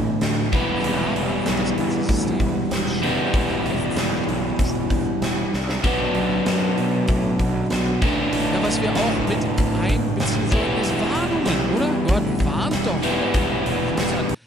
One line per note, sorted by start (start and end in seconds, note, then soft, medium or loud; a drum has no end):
0.00 0.51 A2 medium
0.00 0.51 D3 medium
0.00 0.53 E3 medium
0.00 0.51 A3 medium
0.00 0.52 D4 medium
0.21 0.45 D2 medium
0.21 snare medium
0.21 open hi-hat medium
0.53 0.76 E1 medium
0.53 3.01 E3 medium
0.53 3.01 G3 medium
0.53 3.04 B3 medium
0.53 3.02 E4 loud
0.53 kick medium
0.53 open hi-hat soft
0.84 1.07 E1 medium
0.84 open hi-hat medium
1.16 1.39 E1 medium
1.16 open hi-hat soft
1.46 1.70 B1 medium
1.46 snare loud
1.46 open hi-hat medium
1.78 2.01 E2 medium
1.78 open hi-hat soft
2.09 2.32 D2 medium
2.09 kick medium
2.09 open hi-hat medium
2.40 2.63 E1 medium
2.40 kick medium
2.40 open hi-hat soft
2.71 3.17 E1 medium
2.71 snare medium
2.71 open hi-hat medium
3.02 5.50 E3 medium
3.02 5.51 G3 medium
3.02 5.51 B3 medium
3.02 5.52 E4 medium
3.02 open hi-hat medium
3.34 3.57 E1 medium
3.34 kick loud
3.34 open hi-hat medium
3.65 3.88 E1 medium
3.65 open hi-hat soft
3.96 4.19 E1 medium
3.96 snare loud
3.96 open hi-hat medium
4.28 4.51 B1 medium
4.28 open hi-hat soft
4.59 5.05 E1 medium
4.59 kick medium
4.59 open hi-hat medium
4.90 kick medium
4.90 open hi-hat soft
5.22 5.44 E1 medium
5.22 snare medium
5.22 open hi-hat medium
5.54 5.76 C2 medium
5.54 snare medium
5.69 snare medium
5.84 6.07 B1 medium
5.84 8.01 B2 medium
5.84 8.01 F#3 medium
5.84 8.02 B3 medium
5.84 8.02 D4 medium
5.84 kick loud
5.84 open hi-hat medium
6.15 6.38 B1 medium
6.15 open hi-hat soft
6.46 6.70 F#2 medium
6.46 snare loud
6.46 open hi-hat medium
6.78 7.01 B2 medium
6.78 open hi-hat soft
7.08 7.32 A2 medium
7.08 kick loud
7.08 open hi-hat medium
7.39 7.63 B1 medium
7.39 kick medium
7.39 open hi-hat medium
7.70 7.94 B1 medium
7.70 snare medium
7.70 open hi-hat medium
8.02 8.26 A1 medium
8.02 10.51 A2 medium
8.02 10.51 D3 medium
8.02 10.51 E3 loud
8.02 10.52 A3 loud
8.02 10.52 D4 medium
8.02 kick loud
8.02 open hi-hat soft
8.33 8.56 A1 medium
8.33 open hi-hat medium
8.65 8.89 A1 medium
8.65 open hi-hat medium
8.95 9.20 A1 medium
8.95 snare loud
8.95 open hi-hat medium
9.27 9.51 E1 medium
9.27 open hi-hat soft
9.58 10.05 A1 medium
9.58 kick loud
9.58 open hi-hat medium
9.89 kick medium
9.89 open hi-hat soft
10.20 10.45 F#1 medium
10.20 snare loud
10.20 open hi-hat medium
10.51 10.76 E1 medium
10.51 13.01 E3 medium
10.51 13.03 G3 medium
10.51 13.04 B3 medium
10.51 13.02 E4 medium
10.51 kick loud
10.51 open hi-hat soft
10.84 11.07 E1 medium
10.84 open hi-hat medium
11.15 11.38 E1 medium
11.15 open hi-hat soft
11.46 11.70 B1 medium
11.46 snare loud
11.46 open hi-hat medium
11.77 12.02 E2 medium
11.77 open hi-hat soft
12.08 12.32 D2 medium
12.08 kick loud
12.08 open hi-hat medium
12.39 12.64 E1 medium
12.39 kick medium
12.39 open hi-hat soft
12.71 13.20 E1 medium
12.71 snare medium
12.71 open hi-hat medium
13.03 14.35 E3 medium
13.03 14.35 G3 medium
13.03 14.35 B3 medium
13.03 14.35 E4 loud
13.03 open hi-hat medium
13.34 13.58 E1 medium
13.34 kick loud
13.34 open hi-hat medium
13.66 13.90 E1 medium
13.66 open hi-hat soft
13.97 14.21 E1 medium
13.97 snare loud
13.97 open hi-hat medium
14.29 14.35 B1 medium
14.29 open hi-hat soft